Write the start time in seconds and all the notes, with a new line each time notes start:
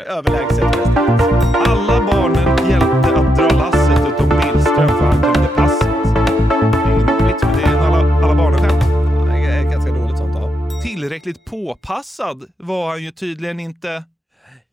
0.27 A#1 D4 F4 A#4, cajon bass
0.50 A#1, cajon bass
0.61 A#1 D4 F4 A#4
0.73 cajon slap
0.85 A#1
0.96 D4 F4 G4, cajon slap
1.08 A#2
1.19 D4 F4 A#4, cajon bass
1.31 A#1
1.42 A#1, cajon bass
1.54 D4 F4 A#4
1.65 A#1, cajon slap
1.88 A#1 D4 F4 A#4, cajon slap
2.11 C2 C4 E4 G4, cajon bass
2.35 C2, cajon bass
2.46 C2 C4 E4 G4
2.58 cajon slap
2.69 C2
2.81 C4 E4 G4, cajon bass
2.92 C3
3.04 C4 E4 G4, cajon bass
3.16 C2
3.27 C2, cajon slap
3.38 C4 E4 G4
3.50 C2, cajon slap
3.73 D2 D4 F4 A4, cajon slap
3.96 cajon bass
4.19 D2, cajon bass
4.31 D2 D4 F4 A4
4.42 cajon slap
4.54 D2
4.65 D4 F4 A4, cajon slap
4.77 D3
4.88 D4 F4 A4, cajon bass
5.00 D2
5.12 D2, cajon bass
5.23 D4 F4 C5
5.35 D2, cajon slap
5.58 D2 D4 F4 A4, cajon slap
5.81 A1 C#4 E4 A4, cajon bass
6.04 A1, cajon slap
6.16 A1 C#4 E4 A4
6.27 cajon slap
6.39 A1
6.50 C#4 E4 A4, cajon slap
6.62 A2
6.73 C#4 E4 A4, cajon bass
6.85 A1
6.96 A1, cajon slap
7.08 C#4 E4 A4
7.19 A1, cajon slap
7.42 A1 C#4 E4 G4, cajon bass
7.54 cajon bass
7.63 D2 D4 F4, cajon bass
7.67 A4
8.58 cajon slap
8.69 cajon slap
8.81 cajon bass